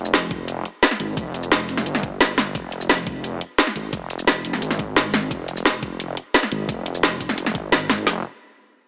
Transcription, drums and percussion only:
0.05 shaker
0.14 snare, closed hi-hat, shaker
0.22 closed hi-hat
0.31 kick, closed hi-hat
0.48 closed hi-hat, shaker
0.65 closed hi-hat
0.83 snare, closed hi-hat, shaker
0.91 snare, closed hi-hat
1.00 closed hi-hat
1.17 kick, closed hi-hat, shaker
1.34 closed hi-hat, shaker
1.43 shaker
1.52 snare, closed hi-hat, shaker
1.60 closed hi-hat
1.69 closed hi-hat, shaker
1.77 snare
1.86 closed hi-hat, shaker
1.95 snare, shaker
2.03 kick, closed hi-hat
2.21 snare, closed hi-hat, shaker
2.29 closed hi-hat
2.38 snare, closed hi-hat
2.46 closed hi-hat
2.55 kick, closed hi-hat, shaker
2.72 closed hi-hat, shaker
2.81 shaker
2.90 snare, closed hi-hat, shaker
2.98 closed hi-hat
3.07 kick, closed hi-hat
3.24 closed hi-hat, shaker
3.41 closed hi-hat
3.58 snare, closed hi-hat, shaker
3.67 snare, closed hi-hat
3.76 closed hi-hat
3.93 kick, closed hi-hat, shaker
4.10 closed hi-hat, shaker
4.19 shaker
4.27 snare, closed hi-hat, shaker
4.36 closed hi-hat
4.45 closed hi-hat, shaker
4.53 snare
4.62 closed hi-hat, shaker
4.71 snare, shaker
4.79 kick, closed hi-hat
4.96 snare, closed hi-hat, shaker
5.05 closed hi-hat
5.14 snare, closed hi-hat
5.22 closed hi-hat
5.31 kick, closed hi-hat, shaker
5.48 closed hi-hat, shaker
5.57 shaker
5.65 snare, closed hi-hat, shaker
5.74 closed hi-hat
5.83 kick, closed hi-hat
6.00 closed hi-hat, shaker
6.17 closed hi-hat
6.34 snare, closed hi-hat, shaker
6.43 snare, closed hi-hat
6.52 closed hi-hat
6.69 kick, closed hi-hat, shaker
6.86 closed hi-hat, shaker
6.95 shaker
7.03 snare, closed hi-hat, shaker
7.12 closed hi-hat
7.21 kick, closed hi-hat, shaker
7.29 snare
7.38 closed hi-hat, shaker
7.46 snare, shaker
7.55 kick, closed hi-hat
7.72 snare, closed hi-hat, shaker
7.81 closed hi-hat
7.90 snare, closed hi-hat, shaker
7.98 closed hi-hat
8.07 snare

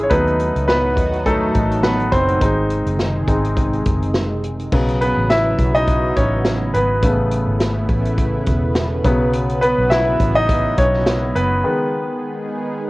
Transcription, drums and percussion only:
0.10 kick, closed hi-hat
0.27 closed hi-hat
0.39 closed hi-hat
0.56 closed hi-hat
0.69 snare
0.97 kick, closed hi-hat
1.13 closed hi-hat
1.26 kick, closed hi-hat
1.55 kick, closed hi-hat
1.71 closed hi-hat
1.83 snare
2.00 closed hi-hat
2.12 kick, closed hi-hat
2.28 closed hi-hat
2.41 kick, closed hi-hat
2.70 closed hi-hat
2.87 closed hi-hat
2.99 snare
3.28 kick, closed hi-hat
3.45 closed hi-hat
3.57 kick, closed hi-hat
3.73 closed hi-hat
3.85 kick, closed hi-hat
4.02 closed hi-hat
4.14 snare
4.44 closed hi-hat
4.59 closed hi-hat
4.72 kick, crash
4.88 closed hi-hat
5.01 closed hi-hat
5.30 snare, closed hi-hat
5.59 kick, closed hi-hat
5.75 closed hi-hat
5.88 kick, closed hi-hat
6.16 kick, closed hi-hat
6.45 snare, closed hi-hat
6.74 closed hi-hat
7.03 kick, closed hi-hat
7.31 closed hi-hat
7.60 snare, closed hi-hat
7.89 kick, closed hi-hat
8.05 closed hi-hat
8.18 kick, closed hi-hat
8.46 kick, closed hi-hat
8.75 snare, closed hi-hat
9.04 kick, closed hi-hat
9.33 closed hi-hat
9.49 closed hi-hat
9.62 closed hi-hat
9.91 snare, closed hi-hat
10.20 kick, closed hi-hat
10.49 kick, closed hi-hat
10.77 kick, closed hi-hat
10.94 snare
11.06 snare, closed hi-hat
11.36 closed hi-hat

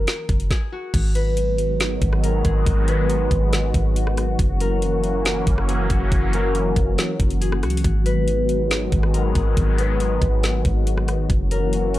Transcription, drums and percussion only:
0.07 snare, closed hi-hat
0.29 kick, closed hi-hat
0.40 closed hi-hat
0.51 kick, snare
0.94 kick, closed hi-hat, crash
1.15 closed hi-hat
1.37 closed hi-hat
1.58 closed hi-hat
1.80 snare, closed hi-hat
2.02 kick, closed hi-hat
2.13 cross-stick
2.24 closed hi-hat
2.45 kick, closed hi-hat
2.66 kick, closed hi-hat
2.88 closed hi-hat
3.10 closed hi-hat
3.31 kick, closed hi-hat
3.53 snare, closed hi-hat
3.74 kick, closed hi-hat
3.96 closed hi-hat
4.07 cross-stick
4.17 cross-stick, closed hi-hat
4.39 kick, closed hi-hat
4.60 closed hi-hat
4.82 closed hi-hat
5.04 closed hi-hat
5.25 snare, closed hi-hat
5.47 kick, closed hi-hat
5.58 cross-stick
5.69 closed hi-hat
5.90 kick, closed hi-hat
6.12 kick, closed hi-hat
6.33 closed hi-hat
6.55 closed hi-hat
6.76 kick, closed hi-hat
6.98 snare, closed hi-hat
7.20 kick, closed hi-hat
7.30 closed hi-hat
7.42 closed hi-hat
7.52 cross-stick
7.63 cross-stick, closed hi-hat
7.70 closed hi-hat
7.77 closed hi-hat
7.84 kick, closed hi-hat
8.06 closed hi-hat
8.28 closed hi-hat
8.49 closed hi-hat
8.71 snare, closed hi-hat
8.92 kick, closed hi-hat
9.03 cross-stick
9.14 closed hi-hat
9.35 kick, closed hi-hat
9.57 kick, closed hi-hat
9.78 closed hi-hat
10.00 closed hi-hat
10.22 kick, closed hi-hat
10.43 snare, closed hi-hat
10.65 kick, closed hi-hat
10.87 closed hi-hat
10.98 cross-stick
11.08 cross-stick, closed hi-hat
11.30 kick, closed hi-hat
11.51 closed hi-hat
11.73 closed hi-hat
11.94 closed hi-hat

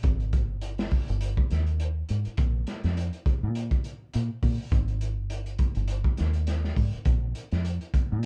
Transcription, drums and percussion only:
0.03 kick, closed hi-hat
0.20 closed hi-hat
0.33 kick, closed hi-hat
0.61 closed hi-hat
0.78 snare, closed hi-hat
0.91 kick, open hi-hat
1.08 closed hi-hat
1.21 closed hi-hat
1.37 kick
1.51 snare, closed hi-hat
1.67 closed hi-hat
1.80 closed hi-hat
2.09 closed hi-hat
2.25 closed hi-hat
2.38 kick, closed hi-hat
2.67 snare, closed hi-hat
2.84 snare, closed hi-hat
2.97 closed hi-hat
3.13 closed hi-hat
3.26 kick, closed hi-hat
3.55 closed hi-hat
3.71 kick, closed hi-hat
3.84 closed hi-hat
4.13 closed hi-hat
4.43 kick, open hi-hat
4.72 kick, closed hi-hat
4.88 closed hi-hat
5.01 closed hi-hat
5.30 closed hi-hat
5.46 closed hi-hat
5.59 kick, closed hi-hat
5.75 closed hi-hat
5.88 closed hi-hat
6.04 kick
6.17 snare, closed hi-hat
6.33 closed hi-hat
6.47 snare, closed hi-hat
6.64 snare
6.76 kick, open hi-hat
6.93 closed hi-hat
7.05 kick, closed hi-hat
7.35 closed hi-hat
7.51 snare, closed hi-hat
7.65 closed hi-hat
7.81 closed hi-hat
7.94 kick, closed hi-hat

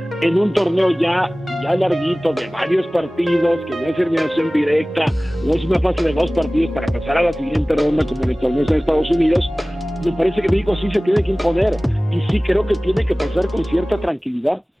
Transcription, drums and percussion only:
0.57 snare
2.37 snare
4.18 snare
5.07 kick, closed hi-hat, crash
5.53 closed hi-hat
5.75 kick, closed hi-hat
5.98 snare, closed hi-hat
6.20 closed hi-hat
6.28 closed hi-hat
6.35 closed hi-hat
6.42 closed hi-hat
6.88 kick, closed hi-hat
7.33 closed hi-hat
7.55 kick, closed hi-hat
7.78 snare, closed hi-hat
8.00 closed hi-hat
8.08 closed hi-hat
8.15 closed hi-hat
8.23 kick, closed hi-hat
8.68 kick, closed hi-hat
9.13 closed hi-hat
9.35 kick, closed hi-hat
9.58 snare, closed hi-hat
9.81 closed hi-hat
9.88 closed hi-hat
9.96 closed hi-hat
10.03 closed hi-hat
10.49 kick, closed hi-hat
10.94 closed hi-hat
11.16 kick, closed hi-hat
11.39 snare, closed hi-hat
11.61 closed hi-hat
11.67 closed hi-hat
11.73 closed hi-hat
11.78 closed hi-hat
11.84 kick, closed hi-hat
12.29 kick, closed hi-hat
12.75 closed hi-hat
12.97 kick, closed hi-hat
13.20 snare, closed hi-hat
13.42 closed hi-hat
13.50 closed hi-hat
13.57 closed hi-hat
13.64 closed hi-hat

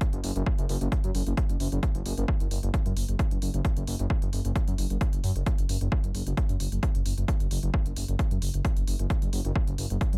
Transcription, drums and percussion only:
0.01 kick, closed hi-hat
0.13 closed hi-hat
0.24 open hi-hat
0.36 closed hi-hat
0.46 kick
0.58 closed hi-hat
0.69 open hi-hat
0.81 closed hi-hat
0.92 kick, closed hi-hat
1.04 closed hi-hat
1.15 open hi-hat
1.27 closed hi-hat
1.37 kick, closed hi-hat
1.49 closed hi-hat
1.60 open hi-hat
1.72 closed hi-hat
1.83 kick, closed hi-hat
1.95 closed hi-hat
2.06 open hi-hat
2.18 closed hi-hat
2.28 kick
2.40 closed hi-hat
2.51 open hi-hat
2.63 closed hi-hat
2.74 kick, closed hi-hat
2.86 closed hi-hat
2.97 open hi-hat
3.09 closed hi-hat
3.19 kick, closed hi-hat
3.31 closed hi-hat
3.42 open hi-hat
3.54 closed hi-hat
3.65 kick, closed hi-hat
3.77 closed hi-hat
3.87 open hi-hat
3.99 closed hi-hat
4.10 kick
4.22 closed hi-hat
4.33 open hi-hat
4.45 closed hi-hat
4.56 kick, closed hi-hat
4.68 closed hi-hat
4.78 open hi-hat
4.90 closed hi-hat
5.01 kick, closed hi-hat
5.13 closed hi-hat
5.24 open hi-hat
5.36 closed hi-hat
5.46 kick, closed hi-hat
5.58 closed hi-hat
5.69 open hi-hat
5.81 closed hi-hat
5.92 kick
6.04 closed hi-hat
6.15 open hi-hat
6.27 closed hi-hat
6.37 kick, closed hi-hat
6.49 closed hi-hat
6.60 open hi-hat
6.72 closed hi-hat
6.83 kick, closed hi-hat
6.95 closed hi-hat
7.06 open hi-hat
7.18 closed hi-hat
7.28 kick, closed hi-hat
7.40 closed hi-hat
7.51 open hi-hat
7.63 closed hi-hat
7.74 kick
7.86 closed hi-hat
7.96 open hi-hat
8.08 closed hi-hat
8.19 kick, closed hi-hat
8.31 closed hi-hat
8.42 open hi-hat
8.54 closed hi-hat
8.65 kick, closed hi-hat
8.77 closed hi-hat
8.88 open hi-hat
8.99 closed hi-hat
9.10 kick, closed hi-hat
9.22 closed hi-hat
9.33 open hi-hat
9.45 closed hi-hat
9.56 kick
9.67 closed hi-hat
9.78 open hi-hat
9.90 closed hi-hat
10.01 kick, closed hi-hat
10.13 closed hi-hat

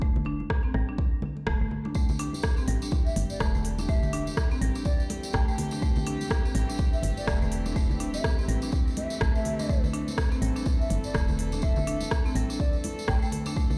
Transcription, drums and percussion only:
0.02 kick
0.16 low conga
0.25 muted conga
0.40 high conga
0.50 kick, cross-stick, high conga
0.63 muted conga
0.74 cross-stick
0.98 kick, muted conga
1.22 high conga, low conga
1.37 muted conga
1.47 kick, cross-stick
1.71 low conga
1.85 muted conga, high conga
1.95 kick, tambourine
2.09 tambourine, low conga
2.19 open hi-hat, muted conga
2.33 tambourine, high conga
2.43 kick, cross-stick, tambourine, high conga
2.57 tambourine, muted conga
2.68 open hi-hat
2.82 tambourine
2.91 kick, tambourine, muted conga, high conga
3.06 tambourine
3.16 open hi-hat, high conga
3.30 tambourine, muted conga
3.40 kick, cross-stick, tambourine
3.54 tambourine, high conga, low conga
3.65 open hi-hat
3.78 tambourine, muted conga, high conga
3.89 kick, tambourine
4.03 tambourine, low conga
4.13 open hi-hat, muted conga
4.27 tambourine, high conga
4.36 kick, cross-stick, tambourine, high conga
4.51 tambourine, muted conga
4.62 open hi-hat
4.75 tambourine
4.85 kick, tambourine, muted conga
5.00 tambourine
5.10 open hi-hat, high conga
5.23 tambourine, muted conga
5.33 kick, cross-stick, tambourine
5.48 tambourine
5.58 open hi-hat, low conga
5.71 tambourine, muted conga, high conga
5.82 kick, tambourine
5.96 tambourine, low conga
6.07 open hi-hat, muted conga
6.21 tambourine, high conga
6.30 kick, cross-stick, tambourine, high conga
6.45 tambourine, muted conga
6.55 open hi-hat
6.70 tambourine
6.79 kick, tambourine, muted conga, high conga
6.93 tambourine
7.02 open hi-hat, high conga
7.17 tambourine, muted conga
7.27 kick, cross-stick, tambourine
7.42 tambourine, high conga, low conga
7.52 open hi-hat
7.66 tambourine, muted conga, high conga
7.76 kick, tambourine
7.90 tambourine, low conga
8.00 open hi-hat, muted conga
8.14 tambourine, high conga
8.24 kick, cross-stick, tambourine, high conga
8.39 tambourine, muted conga
8.49 open hi-hat
8.62 tambourine
8.72 kick, tambourine, muted conga
8.88 tambourine
8.97 open hi-hat, high conga
9.10 tambourine, muted conga
9.21 kick, cross-stick
9.35 tambourine
9.45 open hi-hat, low conga
9.59 tambourine, muted conga, high conga
9.69 kick, tambourine
9.84 tambourine, low conga
9.93 open hi-hat, muted conga
10.08 tambourine, high conga
10.18 kick, cross-stick, tambourine, high conga
10.32 tambourine, muted conga
10.42 open hi-hat
10.56 tambourine
10.66 kick, tambourine, muted conga, high conga
10.81 tambourine
10.90 open hi-hat, high conga
11.04 tambourine, muted conga
11.14 kick, cross-stick, tambourine
11.28 tambourine, high conga, low conga
11.39 open hi-hat
11.52 tambourine, muted conga, high conga
11.62 kick, tambourine
11.76 tambourine, low conga
11.87 open hi-hat, muted conga
12.01 tambourine, high conga
12.11 kick, cross-stick, high conga
12.25 tambourine, muted conga
12.36 open hi-hat
12.50 tambourine
12.60 kick, tambourine, muted conga
12.73 tambourine
12.84 open hi-hat, high conga
12.98 tambourine, muted conga
13.08 kick, cross-stick, tambourine
13.22 tambourine
13.32 open hi-hat, low conga
13.46 tambourine, muted conga, high conga
13.57 kick, tambourine
13.70 tambourine, low conga

